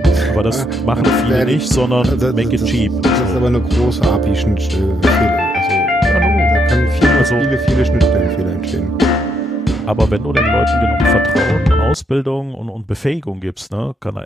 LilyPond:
<<
  \new Staff \with { instrumentName = "Electric slide guitar" } { \time 12/8 \key d \minor \tempo 4. = 60 d''8 r1 r4. | r4. f''8 a''16 g''16 g''16 f''16 d''16 g''16 f''16 d''16 c''8 d''4.~ | d''8 r2. f''4 d''8 c''8 a'8 | }
  \new Staff \with { instrumentName = "Upright piano" } { \time 12/8 \key d \minor <e' f' a' c''>1. | <d' f' a' c''>1. | <d' f' a' d''>1. | }
  \new Staff \with { instrumentName = "Tonewheel organ" } { \time 12/8 \key d \minor <a c' d'>1. | <c' d' a'>1. | <fis bes c' d'>8 <a c' d'>1~ <a c' d'>4. | }
  \new Staff \with { instrumentName = "Clean electric guitar" } { \time 12/8 \key d \minor r4. <d a c' f'>8 r2 r8 <d a c' f'>8 r4 | r4. <d a c' f'>8 r2 r8 <d a c' f'>8 r4 | r4. <d a c' f'>8 r2 r8 <d a c' f'>8 r4 | }
  \new Staff \with { instrumentName = "Upright bass" } { \clef bass \time 12/8 \key d \minor d,4. d,8 r4 d,4. d,4 d,8 | d,4. d,8 r4 d,4. d,4 d,8 | d,4. d,8 r4 d,4. d,4 d,8 | }
  \new DrumStaff \with { instrumentName = "Drums" } \drummode { \time 12/8 <hh bd>4 hh8 <hh sn>4 <hh bd sn>8 <hh bd>4 hh8 <hh sn>4 <hh sn>8 | <hh bd>4 hh8 <hh sn>4 hh8 <hh bd>4 hh8 <hh sn>4 <hh bd sn>8 | <hh bd>4 hh8 <hh sn>4 <hh bd sn>8 <hh bd>4 hh8 bd8 sn16 toml16 bd8 | }
>>